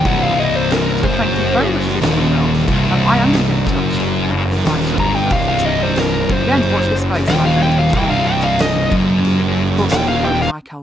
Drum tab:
CC |x---x---x---x---|x---x---x---x---|x---x---x---x---|x---x---x---x---|
SD |----o------oo--o|----o------oo--o|----o------oo---|----o------oo--o|
BD |o-----o---------|o-----o-------o-|o-----o---------|o-----o---------|